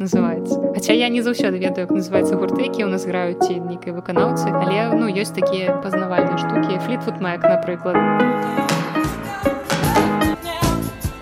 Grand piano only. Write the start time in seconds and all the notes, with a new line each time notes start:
0.12 F#3 A#3 C#4 A#4
2.14 F#3 A#3 C#4 A#4
4.16 E3 B3 C#4 G#4
6.17 E3 B3 C#4 G#4
7.94 D#3 G#3 B3 G#4
9.95 D#3 G#3 B3 G#4